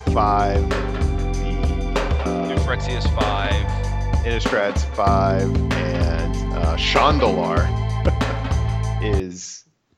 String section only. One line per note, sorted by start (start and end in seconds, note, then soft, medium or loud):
0.00 2.53 G5 medium
0.07 5.03 B4 medium
0.07 5.03 F5 medium
0.07 5.03 D6 loud
2.57 5.04 A5 medium
5.07 9.20 A4 medium
5.07 9.20 E5 medium
5.07 9.20 G5 medium
5.07 9.20 C6 medium